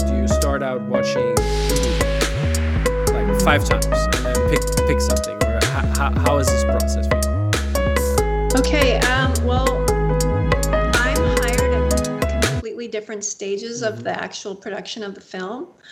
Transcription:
Already playing: C#2 C#3 G#3 E4 B4 E5
0.30 C#2 D#5
0.42 closed hi-hat
0.94 C#5
1.16 B4
1.37 G#1 G#4, closed hi-hat, downlifter
1.69 B4, closed hi-hat
1.76 B1, closed hi-hat
1.83 closed hi-hat
1.91 G#1
2.00 G#1 C#5, cross-stick, closed hi-hat
2.22 snare, clap, closed hi-hat
2.33 D#3
2.43 D#2
2.55 closed hi-hat
2.76 G#1
2.85 B4, cross-stick, closed hi-hat
3.07 G#1 G#4, closed hi-hat
3.28 B4
3.40 closed hi-hat
3.50 G#2
3.61 G#1
3.71 G#1 C#5, cross-stick
3.82 closed hi-hat
3.92 D#5
4.03 B1
4.13 G#1, snare, clap, closed hi-hat
4.25 D#5
4.35 D#2 B4, closed hi-hat
4.46 G#1
4.56 B4, cross-stick, closed hi-hat
4.62 closed hi-hat
4.67 closed hi-hat
4.72 closed hi-hat
4.77 C#2 B4, closed hi-hat
5.10 D#5, closed hi-hat
5.17 closed hi-hat
5.24 closed hi-hat
5.41 C#2 E5, cross-stick, closed hi-hat
5.62 C#3, snare, clap, closed hi-hat
5.74 C#2
5.84 C#2
5.95 closed hi-hat
6.16 E2
6.26 D#5, cross-stick, closed hi-hat
6.47 C#2 C#5, closed hi-hat
6.69 E5
6.80 closed hi-hat
7.11 C#2 D#5, cross-stick
7.23 closed hi-hat
7.33 G#2
7.54 C#2, snare, clap, closed hi-hat
7.75 B1 C#5, closed hi-hat
7.86 C#2
7.96 B4, cross-stick, open hi-hat
8.18 G#1 D#3 B3 G#4, closed hi-hat
8.50 B4, closed hi-hat
8.57 B1, closed hi-hat
8.64 closed hi-hat
8.72 G#1
8.81 G#1 C#5, cross-stick, closed hi-hat
9.03 snare, clap, closed hi-hat
9.14 D#3
9.24 D#2
9.35 closed hi-hat
9.57 G#1
9.66 B4, cross-stick, closed hi-hat
9.88 G#1 G#4, closed hi-hat
10.09 B4
10.20 closed hi-hat
10.30 G#2
10.42 G#1
10.52 G#1 C#5, cross-stick
10.63 closed hi-hat
10.73 D#5
10.84 B1
10.94 G#1, snare, clap, closed hi-hat
11.06 D#5
11.16 D#2 B4, closed hi-hat
11.27 G#1
11.37 B4, cross-stick, closed hi-hat
11.43 closed hi-hat
11.48 closed hi-hat
11.53 closed hi-hat
11.58 C#2 C#3 E4 B4, closed hi-hat
11.91 D#5, closed hi-hat
11.97 closed hi-hat
12.04 closed hi-hat
12.22 C#2 E5, cross-stick, closed hi-hat
12.43 C#3, snare, clap, closed hi-hat
12.55 C#2

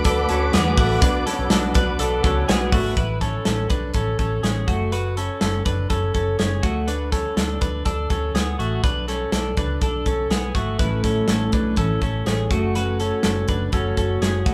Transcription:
Already playing: B4 F#5 D6
0.04 D2 A3 D4 F#4 A4 B4, kick, closed hi-hat
0.28 D2 A3 C#4 D4 F#4 A4 B4, closed hi-hat
0.53 E2 D3 F#3 A3 B3 D4 F#4 G#4 B4, snare, closed hi-hat
0.77 A1 A3 D4 F#4 B4, kick, open hi-hat
1.02 B2 F#3 B3 D4 F#4 B4, kick, closed hi-hat
1.26 B3 C#4 D4 F#4 A4 B4, snare, closed hi-hat
1.39 B1
1.50 B1 B2 F#3 B3 D4 F#4 A4 B4, snare, closed hi-hat
1.74 B1 B3 D4 F#4 B4, kick, closed hi-hat
1.98 B1 B3 D4 F#4 A4 B4, closed hi-hat
2.23 C#2 B3 C#4 D4 F#4 A4 B4, kick, closed hi-hat
2.47 B1 B2 F#3 B3 D4 F#4 G#4 B4, snare, closed hi-hat
2.71 G#1 A3 B3 D4 F#4 B4, kick, open hi-hat
2.97 A1 E4 B4, kick, closed hi-hat
3.21 C#4 A4, kick, snare, closed hi-hat
3.45 A1 C#4 A4, snare, closed hi-hat
3.70 B1 D4 B4, kick, closed hi-hat
3.94 A1 C#4 A4, kick, closed hi-hat
4.19 A1 C#4 A4, kick, closed hi-hat
4.43 A1 C#4 G#4, snare, closed hi-hat
4.68 F#1 A3 F#4, kick, closed hi-hat
4.92 F#4 B4, closed hi-hat
5.17 C#4 A4, closed hi-hat
5.41 F#1 C#4 A4, snare, closed hi-hat
5.65 F#1 D4 B4, kick, closed hi-hat
5.90 F#1 C#4 A4, kick, closed hi-hat
6.14 F#1 C#4 A4, kick, closed hi-hat
6.39 F#1 C#4 G#4, snare, closed hi-hat
6.63 D2 A3 F#4, kick, closed hi-hat
6.87 D4 B4, closed hi-hat
7.12 C#4 A4, kick, snare, closed hi-hat
7.37 D2 D4 A4, snare, closed hi-hat
7.61 D2 D4 B4, kick, closed hi-hat
7.85 D2 D4 A4, kick, closed hi-hat
8.10 D2 C#4 A4, kick, closed hi-hat
8.34 D2 B3 G#4, snare, closed hi-hat
8.59 A1 A3 F#4, closed hi-hat
8.84 B1 D4 B4, kick, closed hi-hat
9.08 C#4 A4, snare, closed hi-hat
9.32 B1 D4 A4, snare, closed hi-hat
9.57 C#2 D4 B4, kick, closed hi-hat
9.81 B1 D4 A4, kick, closed hi-hat
10.06 B1 C#4 A4, kick, closed hi-hat
10.30 B1 B3 G#4, snare, closed hi-hat
10.55 G#1 A3 F#4, kick, closed hi-hat
10.79 A1 A2 E3 A3 C#4 E4 B4, kick, closed hi-hat
10.83 A4
11.04 C#4 A4, kick, snare, closed hi-hat
11.28 A1 C#4 A4, snare, closed hi-hat
11.52 B1 D4 B4, kick, closed hi-hat
11.76 A1 A2 E3 A3 C#4 E4 A4, kick, closed hi-hat
12.01 A1 A3 C#4 E4 A4, kick, closed hi-hat
12.26 A1 C#4 G#4, snare, closed hi-hat
12.50 F#1 A3 C#4 F#4, kick, closed hi-hat
12.74 F#3 A3 C#4 F#4 B4, closed hi-hat
12.78 F#4
13.00 C#4 A4, closed hi-hat
13.23 F#1 C#4 A4, snare, closed hi-hat
13.48 F#1 D4 B4, kick, closed hi-hat
13.72 F#1 F#3 A3 C#4 F#4 A4, kick, closed hi-hat
13.97 F#1 C#4 A4, kick, closed hi-hat
14.21 F#1 C#4 G#4, snare, closed hi-hat
14.45 D2 A3 D4 F#4 B4, kick, closed hi-hat

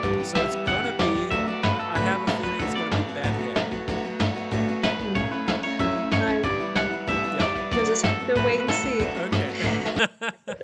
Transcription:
Already playing: D5
0.03 G1 G2 D3 E3 G3 B3 G4, kick, ride
0.18 E3 G3 B3 G4, ride
0.34 C2 E3 G3 B3 G4 E5, snare, ride
0.50 E3 G3 B3 G4, muted upright bass stroke, ride
0.66 D2 G2 D3 E3 G3 B3 G4 F#5, kick, ride
0.82 E3 G3 B3 G4, ride
0.99 E2 E3 G3 B3 G4 D5, snare, ride
1.15 E3 G3 B3 G4, kick, ride
1.30 D2 D3 F#3 A3 B3 F#4 E5, kick, ride
1.47 A3 B3 F#4 D5, ride
1.62 G2 F#3 A3 B3 F#4 B4, snare, ride
1.79 A3 B3 F#4 A4, ride
1.95 A2 D3 F#3 A3 B3 F#4 B4, kick, ride
2.11 A3 B3 F#4, ride
2.27 C3 F#3 A3 B3 F#4, snare, ride
2.43 A3 B3 F#4 B4, kick, ride
2.59 D2 D3 F#3 A3 B3 F#4 A4, kick, ride
2.75 A3 B3 F#4 D5, muted upright bass stroke, ride
2.91 G2 F#3 A3 B3 F#4, snare, ride
3.07 A3 B3 F#4, ride
3.23 A2 D3 F#3 A3 B3 F#4, kick, ride
3.39 A3 B3 F#4, muted upright bass stroke, ride
3.55 C3 F#3 A3 B3 F#4, snare, ride
3.71 A3 B3 F#4, muted upright bass stroke, kick, ride
3.88 D2 D3 F#3 A3 B3 F#4, kick, ride
4.03 A3 B3 F#4, ride
4.19 G2 F#3 A3 B3 F#4, snare, ride
4.35 A3 B3 F#4, ride
4.51 A2 D3 F#3 A3 B3 F#4, kick, ride
4.67 A3 B3 F#4, muted upright bass stroke, ride
4.83 C3 F#3 A3 B3 F#4 B4, snare, ride
4.98 A3 B3 F#4, muted upright bass stroke, kick, ride
5.15 A1 A2 F#3 A3 C#4 E4 C#5, kick, ride
5.31 A3 C#4 E4 B4, ride
5.47 D2 F#3 A3 C#4 E4, snare, ride
5.63 A3 C#4 E4 C#5, muted upright bass stroke, ride
5.79 E2 A2 F#3 A3 C#4 E4 E5, kick, ride
5.95 A3 C#4 E4, ride
6.11 G2 F#3 A3 C#4 E4 C#5, snare, ride
6.27 A3 C#4 E4, kick, ride
6.43 G1 G2 D3 E3 G3 B3 E4 D5, kick, ride
6.59 E3 G3 B3 E4, muted upright bass stroke, ride
6.75 C2 E3 G3 B3 E4 F#5, snare, ride
6.91 E3 G3 B3 E4, ride
7.07 D2 G2 D3 E3 G3 B3 E4 E5, kick, ride
7.23 E3 G3 B3 E4, muted upright bass stroke, ride
7.39 E2 E3 G3 B3 E4 D5, snare, ride
7.55 E3 G3 B3 E4, kick, ride
7.71 D2 D3 F#3 A3 B3 F#4 D5, kick, ride
7.87 A3 B3 F#4, ride
8.02 G2 F#3 A3 B3 F#4 A4, snare, ride
8.19 A3 B3 F#4, ride
8.35 A2 D3 F#3 A3 B3 F#4 B4, kick, ride
8.51 A3 B3 F#4, ride
8.60 B4
8.67 C3 F#3 A3 B3 F#4 A4, snare, ride
8.83 A3 B3 F#4, muted upright bass stroke, kick, ride
8.99 D2 D3 F#3 A3 B3 F#4, kick, ride
9.15 A3 B3 F#4, muted upright bass stroke, ride
9.31 G2 F#3 A3 B3 F#4, snare, ride
9.46 A3 B3 F#4, ride
9.64 A2 D3 F#3 A3 B3 F#4, kick, snare
9.79 A3 B3 F#4
9.85 snare
9.95 C3 F#3 A3, snare

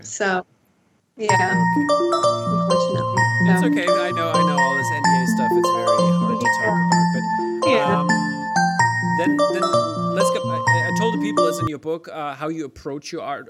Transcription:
1.29 A#2 A#5 A#6
1.53 F3
1.76 D4
1.89 D5 D6
2.00 F4
2.12 E5 E6
2.23 A#2 D5 D6
2.47 F3
2.70 C5 C6
2.94 A#2
3.17 A#2 A#5 A#6
3.40 F3
3.64 D4
3.87 F4 D5 D6
4.11 A#2
4.34 F3 C5 C6
4.58 A#5 A#6
4.81 A#2
5.04 F3 A5 A6
5.28 A3
5.51 F4
5.64 C5 C6
5.75 F5
5.87 D5 D6
5.98 F3 C5 C6
6.22 A3
6.45 A#5 A#6
6.68 F3
6.92 F3 A5 A6
7.15 A3
7.39 F4
7.62 C5 F5 C6
7.85 F3
8.09 A3 A5 A6
8.56 F3 G5 G6
8.79 A#2 A#5 A#6
9.03 F3
9.26 D4
9.39 D5 D6
9.50 F4
9.62 E5 E6
9.73 A#2 D5 D6
9.96 F3
10.20 C5 C6
10.43 A#2
10.67 A#2 A#5 A#6
10.90 F3
11.14 D4
11.37 F4 D5 D6
11.60 A#2

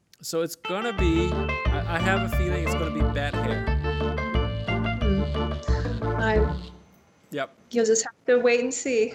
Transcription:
0.65 A4
0.82 G4
0.98 D2 A4, bombo low, bombo rim, high conga, high timbale, long guiro
1.15 D4 F4 A4, high conga
1.32 D4 F4 G4, bombo rim, high conga, high timbale, short guiro
1.49 C5, bombo rim, high timbale, short guiro
1.65 A1 D4 F4 G4 D5, bombo low, bombo rim, low conga, high timbale, long guiro
1.82 high conga
1.99 A1 D4 F4 G4 D5, bombo rim, high conga, high timbale, short guiro
2.16 F5, bombo rim, high timbale, short guiro
2.32 D2 D5, bombo low, bombo rim, high timbale, long guiro
2.49 D4 F4 A4
2.65 D4 F4 A4 D5, bombo rim, high conga, high timbale, short guiro
2.83 bombo rim, high conga, high timbale, short guiro
2.99 A1 D4 F4 A4, bombo low, bombo rim, low conga, high timbale, long guiro
3.17 high conga
3.33 A1 D4 F4 A4, bombo rim, high conga, high timbale, low timbale, short guiro
3.51 G4, bombo rim, high timbale, short guiro
3.67 D2 A4, bombo low, bombo rim, high timbale, long guiro
3.83 D4 F4 A4, high conga
4.00 D4 F4 A4, bombo rim, high conga, high timbale, short guiro
4.18 C5, bombo rim, high conga, high timbale, short guiro
4.33 A1 D4 F4 A4 D5, bombo low, bombo rim, low conga, high timbale, long guiro
4.51 high conga
4.67 A1 D4 F4 G4 F5, bombo rim, high conga, low conga, high timbale, low timbale, short guiro
4.84 F5, bombo rim, high timbale, short guiro
5.01 D2 D5, bombo low, bombo rim, high timbale, long guiro
5.18 D4 F4 A4
5.34 D4 F4 A4 D5, bombo rim, high conga, high timbale, short guiro
5.51 bombo rim, high timbale, short guiro
5.68 A1 D4 F4 A4, bombo low, bombo rim, low conga, high timbale, long guiro
5.85 high conga, high timbale
6.02 A1 D4 F4 A4, bombo rim, short guiro
6.18 bombo rim, low conga, low timbale, short guiro
6.35 D2 D4 F4 A4, bombo low, low conga, low timbale, long guiro

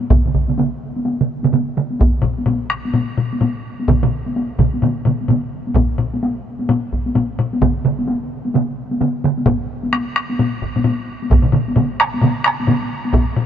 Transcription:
0.01 taiko high
0.10 taiko, taiko mid, taiko high
0.26 taiko mid
0.34 taiko, taiko mid
0.48 taiko mid, taiko high
0.58 taiko mid, taiko high
0.96 taiko high
1.05 taiko high
1.21 taiko mid
1.43 taiko mid, taiko high
1.52 taiko mid, taiko high
1.77 taiko mid
1.90 taiko high
2.00 taiko, taiko high
2.22 taiko, taiko low-mid
2.38 taiko high
2.46 taiko low-mid, taiko high
2.70 taiko rim
2.85 taiko high
2.94 taiko low-mid, taiko high
3.18 taiko low-mid
3.33 taiko high
3.41 taiko low-mid, taiko high
3.80 taiko high
3.88 taiko, taiko low-mid, taiko mid, taiko high
4.03 taiko low-mid, taiko mid
4.26 taiko high
4.36 taiko high
4.58 taiko, taiko low-mid, taiko mid
4.74 taiko high
4.82 taiko low-mid, taiko mid, taiko high
5.05 taiko low-mid, taiko mid, taiko high
5.21 taiko high
5.28 taiko low-mid, taiko mid, taiko high
5.67 taiko high
5.75 taiko, taiko low-mid, taiko high
5.98 taiko low-mid
6.14 taiko high
6.23 taiko high
6.59 taiko high
6.69 taiko low-mid, taiko high
6.92 taiko
7.06 taiko high
7.15 taiko low-mid, taiko high
7.39 taiko low-mid
7.53 taiko high
7.62 taiko, taiko mid, taiko high
7.85 taiko mid
7.99 taiko high
8.08 taiko high
8.45 taiko high
8.54 taiko mid, taiko high
8.91 taiko high
9.01 taiko mid, taiko high
9.24 taiko mid
9.37 taiko high
9.46 taiko, taiko low-mid, taiko high
9.83 taiko high
9.93 taiko rim, taiko high
10.16 taiko rim
10.30 taiko high
10.39 taiko low-mid, taiko high
10.62 taiko
10.76 taiko low-mid, taiko high
10.84 taiko low-mid, taiko high
11.22 taiko high
11.30 taiko, taiko low-mid, taiko mid, taiko high
11.42 taiko low-mid, taiko mid
11.52 taiko low-mid, taiko mid
11.68 taiko high
11.76 taiko low-mid, taiko mid, taiko high
12.00 taiko rim
12.14 taiko high
12.21 taiko low-mid, taiko mid, taiko high
12.44 taiko rim
12.60 taiko high
12.67 taiko low-mid, taiko mid, taiko high
12.82 taiko high
13.05 taiko high
13.13 taiko, taiko low-mid, taiko high
13.37 taiko low-mid

